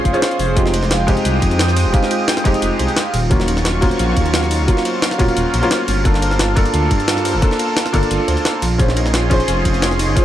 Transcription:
Already playing: G#3 C#4 F4 G#4 C5 C6, swell
0.05 F1 F4, kick, closed hi-hat
0.13 C#4 F4 G#4 C5, closed hi-hat
0.22 F5, snare, closed hi-hat
0.31 closed hi-hat
0.39 F1 C5, open hi-hat
0.55 G#3 C4 D#4 F4 G4 G5 D#6, kick, closed hi-hat
0.66 snare
0.74 C5, closed hi-hat, ride bell
0.83 snare
0.91 F5, snare, closed hi-hat
1.07 F1 G#3 C4 D#4 F4 G4, kick, closed hi-hat, ride bell
1.17 closed hi-hat
1.25 C2 F4, closed hi-hat
1.42 F2 D#4, kick, closed hi-hat, ride bell
1.51 closed hi-hat
1.59 F4, snare, closed hi-hat
1.68 snare
1.77 C5, open hi-hat, ride bell
1.86 D#1
1.93 G#3 C4 D#4 G4 F5, kick, closed hi-hat
2.03 snare
2.11 F4, closed hi-hat, ride bell
2.28 F4, snare, closed hi-hat
2.37 snare
2.44 F1 G#3 C4 D#4 G4, kick, closed hi-hat, ride bell
2.54 closed hi-hat
2.62 F1 F4, closed hi-hat
2.79 C2 C5, closed hi-hat, ride bell
2.88 closed hi-hat
2.96 F5, snare, closed hi-hat
3.14 D#1 F#3 F4 F5 C#6, open hi-hat, ride bell
3.30 F#3 A#3 C#4 F4, kick, closed hi-hat
3.40 snare
3.48 D#4, closed hi-hat, ride bell
3.57 snare
3.65 F4, snare, closed hi-hat
3.81 D#1 F#3 A#3 C#4 F4 C5, kick, closed hi-hat, ride bell
3.91 closed hi-hat
3.99 A#1 F5, closed hi-hat
4.17 D#2 F4, kick, closed hi-hat, ride bell
4.26 closed hi-hat
4.34 F4, snare, closed hi-hat
4.43 snare
4.51 D#4, open hi-hat, ride bell
4.60 C#2
4.67 F#3 A#3 C#4 F4, kick, closed hi-hat
4.77 snare
4.85 C5, closed hi-hat, ride bell
5.02 F5, snare, closed hi-hat
5.11 snare
5.18 D#1 F#3 A#3 C#4 F4, kick, closed hi-hat, ride bell
5.28 closed hi-hat
5.37 D#1 F4, closed hi-hat
5.54 A#1 C5, closed hi-hat, ride bell
5.62 F#3 A#3 C#4 F4, closed hi-hat
5.71 C5, snare, closed hi-hat
5.88 G1 F4, open hi-hat, ride bell
6.04 A#3 D4 F4 A4, kick, closed hi-hat
6.14 snare
6.22 C5, closed hi-hat, ride bell
6.31 snare
6.39 F4, snare, closed hi-hat
6.55 G1 A#3 D4 F4 A4, kick, closed hi-hat, ride bell
6.66 closed hi-hat
6.74 D2 F4, closed hi-hat
6.91 G2 D4, kick, closed hi-hat, ride bell
7.00 closed hi-hat
7.08 F4, snare, closed hi-hat
7.17 snare
7.25 C5, open hi-hat, ride bell
7.34 F1
7.41 A#3 D4 F4 A4, kick, closed hi-hat
7.51 snare
7.59 F4, closed hi-hat, ride bell
7.77 F4, snare, closed hi-hat
7.86 snare
7.93 G1 A#3 D4 F4 A4, kick, closed hi-hat, ride bell
8.03 closed hi-hat
8.11 G1 F4, closed hi-hat
8.28 D2 C5, closed hi-hat, ride bell
8.37 closed hi-hat
8.45 F4, snare, closed hi-hat
8.62 A#1 C#4 F4 G#4 C6, open hi-hat, ride bell
8.78 C#4 F4 G#4 C5, kick, closed hi-hat
8.89 snare
8.97 D#4, closed hi-hat, ride bell
9.06 snare
9.14 F4, snare, closed hi-hat
9.30 A#1 C#4 F4 G#4 C5, kick, closed hi-hat, ride bell
9.40 closed hi-hat
9.48 F1 F4, closed hi-hat
9.65 F1 F4, kick, closed hi-hat, ride bell
9.74 closed hi-hat
9.82 F4, snare, closed hi-hat
9.91 snare
9.99 D#4, open hi-hat, ride bell
10.08 G#1
10.16 C#4 F4 G#4 C5, kick, closed hi-hat

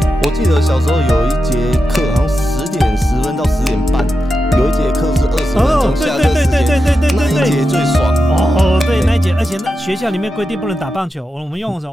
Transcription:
Already playing: D#3 G3 A#3 D#4 G4 D5 G5 D6
0.02 D#1 D#5, kick, closed hi-hat
0.23 finger snap, closed hi-hat
0.45 D#2, closed hi-hat
0.56 cross-stick
0.66 D#6, closed hi-hat
0.88 F5, closed hi-hat
1.09 D#1 A#3 D#5, kick, closed hi-hat
1.30 closed hi-hat
1.52 D#4, closed hi-hat
1.73 D#1 D5, kick, closed hi-hat
1.95 D5, finger snap, closed hi-hat
2.16 G1, kick, closed hi-hat
2.38 G5, closed hi-hat
2.48 F1
2.59 closed hi-hat
2.66 closed hi-hat
2.73 closed hi-hat
2.80 F1 F3 A3 C4 D#4 F4 A4 G5, kick, closed hi-hat
3.02 F1, kick, closed hi-hat
3.23 D#4, closed hi-hat
3.45 F1 D#5, kick, closed hi-hat
3.66 finger snap, closed hi-hat
3.88 F1, closed hi-hat
3.99 cross-stick
4.09 D#5, closed hi-hat
4.30 F5, closed hi-hat
4.52 F1 A3 D#5, kick, closed hi-hat
4.73 closed hi-hat
4.95 D#4, closed hi-hat
5.16 F1 F5, kick, closed hi-hat
5.37 D5, finger snap, closed hi-hat
5.59 F1, kick, closed hi-hat
5.80 C5, closed hi-hat
6.02 closed hi-hat
6.23 D2 D3 A3 C4 F4 G5 D6, kick, closed hi-hat
6.45 D2, kick, closed hi-hat
6.66 D4, closed hi-hat
6.87 D2 D5, kick, closed hi-hat
7.09 finger snap, closed hi-hat
7.31 D3, closed hi-hat
7.42 cross-stick
7.51 D6, closed hi-hat
7.73 F5, closed hi-hat
7.95 D2 C4 D#5, kick, closed hi-hat
8.16 closed hi-hat
8.38 D4, closed hi-hat
8.59 D2 D5, kick, closed hi-hat
8.80 D5, finger snap, closed hi-hat
9.02 F2, kick, closed hi-hat
9.23 D5, closed hi-hat
9.34 D#2
9.45 closed hi-hat
9.52 closed hi-hat
9.59 closed hi-hat
9.66 D#2 D#3 G3 D#4 G4 D5 G5 D6
10.09 D#4
10.31 D#5

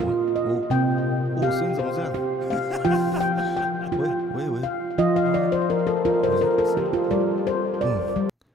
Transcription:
Already playing: A#2 A#4 D#5
0.00 F4
0.36 D#5
0.70 C3 C4 G5
1.42 G4 F5
1.79 C5
2.14 G4
2.50 F5
2.85 F3 F4 G5
3.20 G5
3.57 G5
3.92 F4
4.63 F5
4.98 F3 F4 D#5
5.16 F5
5.34 D5
5.52 C5
5.70 A#4
5.87 A4
6.05 F4 A#4
6.23 C5
6.41 A#4
6.58 A4
6.77 G4
6.93 F4
7.11 G3 D5
7.47 C5
7.81 D5
8.16 G3

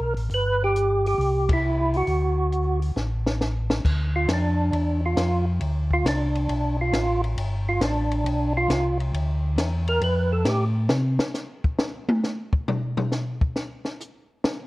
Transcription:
Already playing: A#4
0.00 B1
0.15 A1, open hi-hat
0.30 G1, open hi-hat
0.34 B4
0.64 G4
0.76 closed hi-hat
1.06 G4, open hi-hat
1.18 C2, open hi-hat
1.49 kick, ride
1.53 E4
1.94 F#4, open hi-hat
2.07 D2, open hi-hat
2.52 closed hi-hat
2.82 open hi-hat
2.96 A1, snare
3.26 snare
3.41 snare
3.70 snare
3.84 D2, kick, crash
4.16 F4
4.28 F2, snare, hi-hat pedal, ride
4.33 D4
4.72 E2, ride
5.06 F4
5.16 F2, snare, hi-hat pedal, ride
5.61 D2, ride
5.91 F4, kick
6.05 C2 D4, snare, hi-hat pedal, ride
6.35 ride
6.49 B1, ride
6.81 F4
6.92 A1, snare, hi-hat pedal, ride
7.24 ride
7.37 G1, ride
7.69 F4
7.80 A1, snare, hi-hat pedal, ride
7.84 D4
8.12 ride
8.24 B1, ride
8.57 F4
8.68 C2, snare, hi-hat pedal, ride
9.00 ride
9.14 D2, ride
9.56 E2, snare, hi-hat pedal, ride
9.87 A#4, ride
10.01 F2 B4, ride
10.33 A4
10.45 A2 G4, snare, hi-hat pedal, ride
10.89 C3, snare
11.19 snare
11.34 snare, hi-hat pedal
11.64 kick
11.78 snare
12.09 high tom
12.24 snare, hi-hat pedal
12.53 kick
12.68 floor tom
12.97 floor tom
13.12 snare, hi-hat pedal
13.41 kick
13.56 snare
13.85 snare
14.00 hi-hat pedal
14.44 snare

